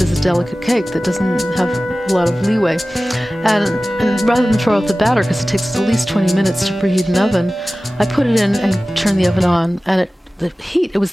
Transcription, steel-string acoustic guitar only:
0.16 0.32 D3 loud
0.33 0.43 B2 medium
0.51 0.84 E3 medium
0.86 1.02 B2 medium
1.03 1.20 G3 medium
1.20 1.37 B3 medium
1.55 1.71 B3 medium
1.73 1.83 B2 medium
1.90 2.07 C4 medium
2.25 2.41 B2 medium
2.43 2.59 B2 medium
2.60 2.94 B2 medium
2.95 3.11 B3 medium
3.13 3.23 B2 medium
3.30 3.63 E3 medium
3.65 3.82 B2 medium
3.82 3.99 G3 medium
4.00 4.16 B3 medium
4.35 4.51 B3 medium
4.52 4.62 B2 medium
4.70 4.86 D4 medium
5.05 5.20 B2 medium
5.22 5.38 B2 medium
5.39 5.73 B2 medium
5.75 5.90 B3 medium
5.92 6.02 B2 medium
6.10 6.43 E3 medium
6.44 6.61 B2 medium
6.62 6.78 G3 medium
6.79 6.96 B3 medium
7.14 7.30 B3 medium
7.31 7.41 B2 medium
7.49 7.65 C4 medium
7.84 7.99 B2 medium
8.01 8.17 B2 medium
8.19 8.52 B2 medium
8.53 8.69 B3 medium
8.71 8.81 A2 medium
8.88 9.21 E3 medium
9.23 9.40 A2 medium
9.40 9.56 F3 medium

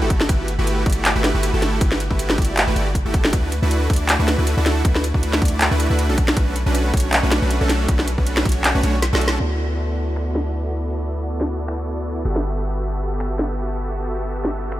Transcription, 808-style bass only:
0.02 0.27 G1 loud
0.29 0.57 G1 loud
0.59 0.84 G1 loud
0.86 1.14 G1 loud
1.16 1.32 G1 loud
1.35 1.51 G1 loud
1.54 1.79 G1 loud
1.81 2.08 G1 loud
2.11 2.36 G1 loud
2.38 2.65 G1 loud
2.67 2.74 G1 loud
2.76 3.03 G1 loud
3.05 3.34 G1 loud
3.33 3.60 D2 loud
3.62 3.88 D2 loud
3.90 4.17 D2 loud
4.19 4.36 D2 loud
4.38 4.55 D2 loud
4.57 4.83 D2 loud
4.85 5.12 D2 loud
5.14 5.40 D2 loud
5.42 5.69 D2 loud
5.71 5.88 D2 medium
5.90 6.11 D2 loud
6.09 6.35 B1 loud
6.37 6.64 B1 medium
6.66 6.92 B1 loud
6.94 7.21 B1 loud
7.23 7.40 B1 medium
7.42 7.59 B1 loud
7.61 7.87 B1 loud
7.88 8.16 B1 loud
8.18 8.44 B1 loud
8.45 8.73 B1 loud
8.75 8.82 B1 loud
8.83 9.11 B1 loud
9.13 9.39 B1 loud
9.40 12.24 D2 medium
12.25 14.80 G1 medium

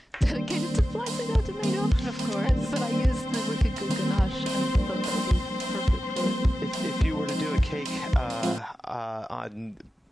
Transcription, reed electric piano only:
0.21 1.60 D#3 medium
0.21 1.60 G3 medium
0.21 1.60 A#3 medium
0.21 1.61 D4 medium
1.62 2.45 D#3 medium
1.62 2.45 G3 medium
1.62 2.45 A#3 medium
1.62 2.46 C4 medium
2.47 3.86 D#3 medium
2.47 3.87 G3 medium
2.47 3.87 A#3 medium
2.47 3.87 D4 medium
3.89 4.71 D#3 medium
3.89 4.72 G3 medium
3.89 4.72 A#3 medium
3.89 4.72 C4 medium
4.74 6.13 F3 medium
4.74 6.13 G3 medium
4.74 6.13 A#3 medium
4.74 6.14 D4 medium
6.15 6.98 F3 medium
6.15 6.98 G3 medium
6.15 6.98 A#3 medium
6.15 6.99 C4 medium
7.00 8.39 F3 medium
7.00 8.39 G#3 medium
7.00 8.40 C4 medium
7.00 8.40 D#4 medium
8.42 8.54 F3 medium
8.42 8.54 G#3 medium
8.42 8.54 C4 medium
8.42 8.54 F4 medium

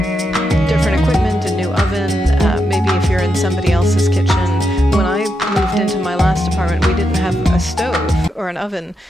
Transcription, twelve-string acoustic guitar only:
0.35 0.50 A#3 medium
0.50 0.65 D#3 medium
0.67 0.81 D#3 medium
0.82 0.96 A#3 medium
0.97 1.12 D#3 medium
1.14 1.23 F#3 medium
1.30 1.45 G#3 medium
1.45 1.75 C#4 medium
1.76 2.07 F#4 medium
2.08 2.38 C#4 medium
2.40 2.49 G#3 medium
3.03 3.17 F#3 medium
3.18 3.33 G#3 medium
3.34 3.49 C#4 loud
3.50 3.65 F#4 medium
3.66 3.75 F#3 medium
3.82 3.97 G#3 medium
3.97 4.28 C#4 medium
4.29 4.59 F#4 medium
4.60 4.91 C#4 medium
4.92 5.02 G#3 loud
5.56 5.70 F#3 medium
5.72 5.86 G#3 medium
5.88 6.02 C#4 medium
6.03 6.18 F#4 medium
6.19 6.28 D#3 medium
6.35 6.50 F3 medium
6.51 6.81 F#3 medium
6.83 7.13 A#3 medium
7.14 7.44 F#3 loud
7.46 7.55 F3 loud
8.09 8.23 D#3 medium
8.24 8.28 F3 loud

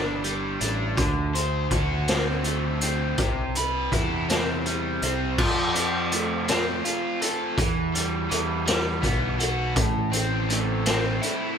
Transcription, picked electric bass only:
0.00 0.56 G1 medium
0.61 0.95 A1 medium
0.97 1.67 D2 medium
1.71 3.14 D2 medium
3.19 3.88 C2 medium
3.92 4.98 E2 medium
5.02 5.36 C2 medium
5.38 6.81 F2 medium
7.58 8.27 E2 medium
8.31 9.00 E2 medium
9.03 9.73 B1 medium
9.76 11.18 A1 medium

